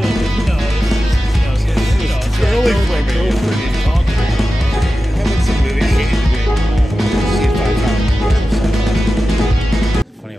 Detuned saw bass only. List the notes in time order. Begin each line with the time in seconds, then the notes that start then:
Already playing: G#2
0.16 F#1
0.47 G#1
2.22 G#1
3.42 G#2
3.64 F#1
3.95 G#1
5.70 G#1
6.90 G#2
7.12 F#1
7.44 G#1
9.17 G#1